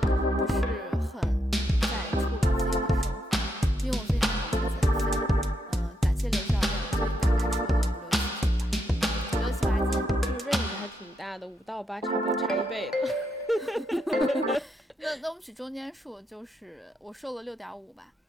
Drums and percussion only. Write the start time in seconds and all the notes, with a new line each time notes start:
0.03 kick
0.49 kick
0.63 cross-stick
1.23 kick
1.53 snare
1.70 kick
1.83 cross-stick, snare, clap
2.43 kick, closed hi-hat
2.60 closed hi-hat
2.73 closed hi-hat
2.89 kick
3.03 closed hi-hat
3.33 snare, clap, closed hi-hat
3.63 kick, closed hi-hat
3.80 closed hi-hat
3.93 snare, closed hi-hat
4.10 kick
4.23 cross-stick, snare, clap, closed hi-hat
4.53 closed hi-hat
4.83 kick, closed hi-hat
5.00 closed hi-hat
5.13 closed hi-hat
5.29 kick
5.43 closed hi-hat
5.73 closed hi-hat
6.03 kick, closed hi-hat
6.20 closed hi-hat
6.33 snare, closed hi-hat
6.50 kick
6.63 cross-stick, snare, clap, closed hi-hat
6.93 closed hi-hat
7.23 kick, closed hi-hat
7.40 closed hi-hat
7.53 closed hi-hat
7.69 kick
7.83 closed hi-hat
8.13 snare, clap, closed hi-hat
8.43 kick, closed hi-hat
8.60 closed hi-hat
8.73 snare, closed hi-hat
8.90 kick
9.03 cross-stick, snare, clap, closed hi-hat
9.33 closed hi-hat
9.63 kick, closed hi-hat
9.93 closed hi-hat
10.09 kick
10.23 cross-stick, closed hi-hat
10.40 closed hi-hat
10.53 snare, clap, closed hi-hat